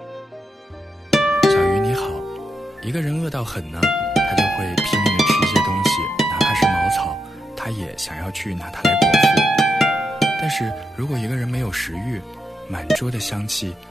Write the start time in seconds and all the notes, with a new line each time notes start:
Already playing: G4
1.13 D5
1.43 G4
3.83 F5
4.16 G5
4.38 G#5
4.78 C6
4.93 B5
5.06 C6
5.19 D6
5.29 D#6
5.42 C6
5.56 B5
5.86 C6
6.19 B5
6.41 G#5
6.62 G5
8.85 F5
9.02 G5
9.14 G#5
9.23 G5
9.37 G#5
9.58 G5
9.81 F5
10.22 G5
12.90 D#5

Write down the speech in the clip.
小鱼你好，一个人饿到很呢，他就会拼命的吃一些东西，哪怕是茅草，他也想要去拿它来果腹。但是如果一个人没有食欲，满桌的香气，